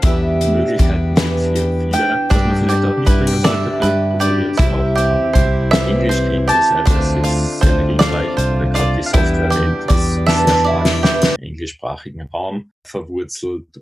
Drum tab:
HH |x-x-x-x-x-x-|x-x-x-x-x-x-|x-x-x-x-x-x-|x-x-x-x-x-x-|
SD |------o-----|------o-----|------o-----|------o-----|
BD |o---o-------|o---o-------|o---o-------|o---o-------|

HH |x-x-x-------|
SD |------oo-ooo|
BD |o---o-------|